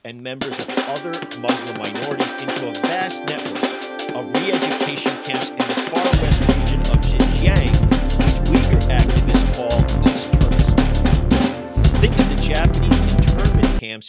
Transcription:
0.41 analog synth pad C4 D4 F4 A4, synth texture G4 G5, kick, closed hi-hat
0.51 snare
0.59 kick, closed hi-hat
0.68 snare
0.77 snare, closed hi-hat
0.87 snare
0.96 closed hi-hat
1.13 closed hi-hat
1.22 kick
1.31 closed hi-hat
1.48 snare, closed hi-hat
1.59 snare
1.67 closed hi-hat
1.76 kick
1.84 kick, closed hi-hat
1.94 snare
2.02 kick, closed hi-hat
2.11 kick
2.20 snare, closed hi-hat
2.38 closed hi-hat
2.48 snare
2.56 kick, closed hi-hat
2.75 closed hi-hat
2.83 snare
2.92 closed hi-hat
3.01 kick
3.10 closed hi-hat
3.28 kick, closed hi-hat
3.37 snare
3.45 kick, closed hi-hat
3.55 snare
3.63 snare, closed hi-hat
3.72 snare
3.81 closed hi-hat
3.99 closed hi-hat
4.09 kick
4.34 snare, closed hi-hat
4.43 snare
4.53 snare, closed hi-hat
4.61 snare, closed hi-hat
4.70 snare, closed hi-hat
4.80 snare, closed hi-hat
4.87 kick, closed hi-hat
4.97 kick
5.06 snare, closed hi-hat
5.25 closed hi-hat
5.34 snare
5.41 kick, closed hi-hat
5.60 snare, closed hi-hat
5.69 snare, closed hi-hat
5.77 snare, closed hi-hat
5.87 kick
5.95 snare, closed hi-hat
6.04 snare, closed hi-hat
6.12 detuned saw bass D1, analog synth pad C4 D4 F4 A4, kick, closed hi-hat, crash
6.23 snare
6.31 kick, closed hi-hat
6.40 snare
6.49 snare, closed hi-hat
6.59 snare
6.66 closed hi-hat
6.85 closed hi-hat
6.94 kick
7.02 detuned saw bass E1, closed hi-hat
7.20 snare, closed hi-hat
7.29 snare
7.38 detuned saw bass D1, closed hi-hat
7.47 kick
7.56 detuned saw bass D1, kick, closed hi-hat
7.66 snare
7.74 kick, closed hi-hat
7.83 kick
7.91 snare, closed hi-hat
8.10 closed hi-hat
8.19 snare
8.27 kick, closed hi-hat
8.45 detuned saw bass F1, closed hi-hat
8.55 snare
8.63 closed hi-hat
8.73 kick
8.81 closed hi-hat
8.99 kick, closed hi-hat
9.08 snare
9.16 kick, closed hi-hat
9.28 snare
9.34 snare, closed hi-hat
9.44 snare
9.53 closed hi-hat
9.70 detuned saw bass C2, closed hi-hat
9.79 kick
9.88 detuned saw bass A1, closed hi-hat
9.98 detuned saw bass D1
10.06 snare, closed hi-hat
10.15 snare
10.24 closed hi-hat
10.33 kick
10.41 detuned saw bass D1, kick, closed hi-hat
10.51 snare
10.59 kick, closed hi-hat
10.68 kick
10.78 snare, closed hi-hat
10.95 closed hi-hat
11.05 snare
11.13 kick, closed hi-hat
11.31 detuned saw bass C2, snare, closed hi-hat
11.35 snare, closed hi-hat
11.40 snare, closed hi-hat
11.44 snare, closed hi-hat
11.76 detuned saw bass A1
11.84 detuned saw bass D1, analog synth pad G3 B3 E4 G4, kick, closed hi-hat
11.94 snare
12.03 kick, closed hi-hat
12.11 snare
12.19 snare, closed hi-hat
12.29 snare
12.38 closed hi-hat
12.55 closed hi-hat
12.65 kick
12.74 detuned saw bass E1, closed hi-hat
12.91 snare, closed hi-hat
13.01 snare
13.10 detuned saw bass D1, closed hi-hat
13.19 kick
13.27 detuned saw bass D1, kick, closed hi-hat
13.37 snare
13.45 kick, closed hi-hat
13.54 kick
13.63 snare, closed hi-hat

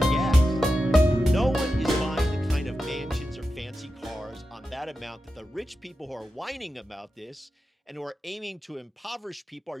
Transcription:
Already playing: analog synth pad C3 F#3 D#4, tine electric piano F#4
0.01 upright bass A#1, five-string banjo C5, closed hi-hat
0.33 tine electric piano D#4, kick, closed hi-hat, shaker
0.63 upright bass A#1, five-string banjo C#5, closed hi-hat
0.94 upright bass F#2, tine electric piano F4, five-string banjo D#5, kick, closed hi-hat, shaker
1.11 upright bass A#2
1.26 kick, closed hi-hat
1.42 upright bass A#1
1.55 tine electric piano D#4, five-string banjo C#5, snare, closed hi-hat
1.73 upright bass A#2
1.85 upright bass A#1, tine electric piano F#4, five-string banjo C5, snare, closed hi-hat, shaker
2.17 upright bass F#2, five-string banjo G#4, kick, snare, closed hi-hat
2.50 tine electric piano D#4, kick, closed hi-hat, shaker
2.65 upright bass A#1
2.80 five-string banjo A#4, snare, closed hi-hat
3.10 upright bass A#1, analog synth pad A#3 C#4 A#4 F5, tine electric piano F4, five-string banjo C#5, kick, closed hi-hat, shaker
3.27 upright bass A#1
3.43 kick, closed hi-hat
3.58 upright bass G#2
3.73 tine electric piano D#4, snare, closed hi-hat
3.89 upright bass D#2
4.02 upright bass A#1, five-string banjo A#4, tine electric piano F5, snare, closed hi-hat, shaker
4.33 upright bass A#1, five-string banjo F#4, closed hi-hat
4.64 tine electric piano C#4, five-string banjo G#4, kick, closed hi-hat, shaker
4.96 upright bass A#1, five-string banjo A#4, snare, closed hi-hat
5.27 upright bass F2, tine electric piano F4, five-string banjo A#4, kick, closed hi-hat, shaker
5.43 upright bass A#2
5.58 kick, closed hi-hat
5.73 upright bass A#1
5.89 tine electric piano D#4, closed hi-hat
6.05 upright bass A#2
6.20 upright bass A#1, tine electric piano F4, snare, closed hi-hat, shaker
6.51 upright bass F2, kick, snare, closed hi-hat
6.82 tine electric piano C#4, kick, closed hi-hat, shaker
6.98 upright bass A#1
7.13 closed hi-hat, shaker

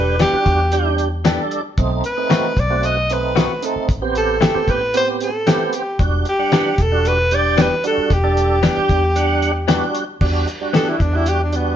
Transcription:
Already playing: fingered electric bass E1, tonewheel organ G3 D4 G4, tenor saxophone B4
0.19 clean electric guitar E3 B3 D4 G4, tenor saxophone G4, snare, closed hi-hat
0.33 tonewheel organ G3 D4 F#4, muted fingered electric bass stroke
0.46 fingered electric bass E2, kick, closed hi-hat
0.72 tonewheel organ G3 D4 G4, closed hi-hat
0.98 closed hi-hat
1.25 clean electric guitar E3 B3 D4 G4, tonewheel organ G3 D4 A4, snare, closed hi-hat
1.51 closed hi-hat
1.78 fingered electric bass B1, tonewheel organ A3 C4 D#4, kick, closed hi-hat
2.04 tenor saxophone B4, closed hi-hat
2.17 tonewheel organ A3 C4 D#4
2.30 clean electric guitar D#3 A3 C4 F#4, snare, closed hi-hat
2.57 fingered electric bass B1, tenor saxophone D5, kick, closed hi-hat
2.70 tonewheel organ A3 C4 F#4
2.83 tenor saxophone D#5, closed hi-hat
3.10 tonewheel organ A3 C4 D#4, tenor saxophone B4, closed hi-hat
3.36 clean electric guitar D#3 A3 C4 F#4, snare, closed hi-hat
3.62 tonewheel organ A3 C4 D#4, tenor saxophone A4, closed hi-hat
3.76 muted fingered electric bass stroke
3.89 fingered electric bass A1, kick, closed hi-hat
4.02 tonewheel organ B3 C4 G4
4.15 tenor saxophone A4, closed hi-hat
4.41 clean electric guitar E3 A3 C4 G4, snare, closed hi-hat
4.54 tonewheel organ B3 C4 G4, muted fingered electric bass stroke
4.68 fingered electric bass A2, tenor saxophone B4, kick, closed hi-hat
4.94 tonewheel organ B3 C4 G4, tenor saxophone C5, closed hi-hat
5.21 tenor saxophone A4, closed hi-hat
5.46 clean electric guitar E3 A3 C4 G4, tonewheel organ B3 C4 G4, snare, closed hi-hat
5.73 tenor saxophone G4, closed hi-hat
5.99 fingered electric bass E1, tonewheel organ G3 D4 F#4, kick, closed hi-hat
6.25 tenor saxophone G4, closed hi-hat
6.39 tonewheel organ G3 D4 F#5
6.52 clean electric guitar E3 B3 D4 G4, snare, closed hi-hat
6.78 fingered electric bass E1, tenor saxophone A4, kick, closed hi-hat
6.92 tonewheel organ G3 D4 F#4
7.05 tenor saxophone B4, closed hi-hat
7.31 tonewheel organ G3 D4 G4, tenor saxophone D5, closed hi-hat
7.57 clean electric guitar E3 B3 D4 G4, tenor saxophone B4, snare, closed hi-hat
7.84 tonewheel organ G3 D4 F#4, tenor saxophone A4, closed hi-hat
7.98 muted fingered electric bass stroke
8.10 fingered electric bass E1, tenor saxophone G4, kick, closed hi-hat
8.24 tonewheel organ G3 D4 A4
8.37 closed hi-hat
8.63 clean electric guitar E3 B3 D4 G4, snare, closed hi-hat
8.76 tonewheel organ G3 D4 G4, muted fingered electric bass stroke
8.89 fingered electric bass E2, kick, closed hi-hat
9.16 tonewheel organ G3 D4 F#5, closed hi-hat
9.42 closed hi-hat
9.68 clean electric guitar E3 B3 D4 G4, tonewheel organ G3 D4 F#4, snare, closed hi-hat
9.95 closed hi-hat
10.21 fingered electric bass E2, tonewheel organ G3 D4 F#4, kick, crash
10.47 closed hi-hat
10.61 tonewheel organ G3 D4 F#4
10.73 clean electric guitar E3 B3 D4 G4, tenor saxophone A4, snare, closed hi-hat
10.89 tenor saxophone E4
11.00 fingered electric bass E2, tenor saxophone D4, kick, closed hi-hat
11.13 tonewheel organ G3 D4 F#4, tenor saxophone E4
11.26 tenor saxophone G4, closed hi-hat
11.43 tenor saxophone D4
11.53 tonewheel organ G3 D4 F#4, tenor saxophone B3, closed hi-hat

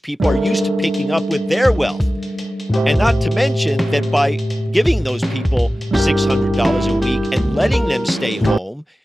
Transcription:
0.20 tine electric piano G3 D4, kick
0.24 tine electric piano A4 A#4 E5, closed hi-hat
0.46 closed hi-hat
0.59 closed hi-hat
0.82 closed hi-hat
0.94 closed hi-hat
1.18 closed hi-hat
1.31 closed hi-hat
1.53 closed hi-hat
1.65 kick, closed hi-hat
1.89 closed hi-hat
2.00 kick, closed hi-hat
2.23 closed hi-hat
2.39 closed hi-hat
2.60 closed hi-hat
2.70 tine electric piano A2 A3
2.74 tine electric piano G4 C5, closed hi-hat
2.78 tine electric piano E5
2.94 kick, closed hi-hat
3.08 kick, closed hi-hat
3.31 closed hi-hat
3.44 closed hi-hat
3.68 closed hi-hat
3.79 snare, closed hi-hat
4.03 closed hi-hat
4.17 closed hi-hat
4.39 closed hi-hat
4.50 closed hi-hat
4.75 closed hi-hat
4.86 kick, closed hi-hat
5.08 closed hi-hat
5.23 snare, closed hi-hat
5.45 kick, closed hi-hat
5.57 kick, closed hi-hat
5.81 closed hi-hat
5.91 upright bass G1, tine electric piano G3 D4 E4, nylon-string guitar G4, kick, closed hi-hat
5.97 tine electric piano G4 A#4
6.17 closed hi-hat
6.30 closed hi-hat
6.54 closed hi-hat
6.65 nylon-string guitar E4, snare, closed hi-hat
6.89 closed hi-hat
7.02 nylon-string guitar G4, closed hi-hat
7.25 closed hi-hat
7.36 upright bass D2, kick, closed hi-hat
7.61 closed hi-hat
7.71 nylon-string guitar A#4, kick, closed hi-hat
7.94 closed hi-hat
8.08 snare, closed hi-hat
8.31 closed hi-hat
8.41 upright bass A1, tine electric piano A2 A3 E4
8.45 tine electric piano G4 C5, closed hi-hat

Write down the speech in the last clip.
people are used to picking up with their wealth. And not to mention that by giving those people $600 a week and letting them stay home,